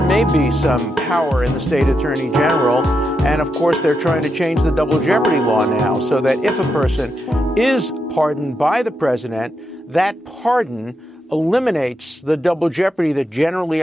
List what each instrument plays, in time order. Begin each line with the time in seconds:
Already playing: fretless electric bass C#2, tine electric piano B3 D#4 E4 G#4
0.07 tine electric piano B3 D#4 E4, shaker
0.11 tine electric piano G#4
0.28 high conga, shaker
0.43 shaker
0.63 low conga
0.78 shaker
0.97 cross-stick, shaker
1.13 shaker
1.31 kick
1.47 low conga, shaker
1.66 low conga, shaker
1.80 tine electric piano C#4 E4 F#4 A4, kick, shaker
2.16 shaker
2.34 tine electric piano C#4 E4 F#4 A4, low conga, shaker
2.50 cross-stick, shaker
2.82 tine electric piano C#4 E4 F#4, kick, shaker
2.86 tine electric piano A4
3.04 shaker
3.19 kick, low conga, shaker
3.54 shaker
3.73 cross-stick, shaker
3.88 shaker
4.07 low conga
4.23 shaker
4.42 shaker
4.56 tine electric piano B3 D#4 F#4 G#4, kick, shaker
4.91 low conga, shaker
5.09 tine electric piano B3 D#4 F#4 G#4, shaker
5.25 cross-stick, shaker
5.58 tine electric piano B3 D#4 F#4, shaker
5.62 tine electric piano G#4
5.79 low conga, shaker
5.94 shaker
6.28 shaker
6.48 cross-stick, shaker
6.63 low conga, shaker
6.83 kick
6.97 shaker
7.17 shaker
7.28 tine electric piano B3 D#4
7.32 tine electric piano E4 G#4, kick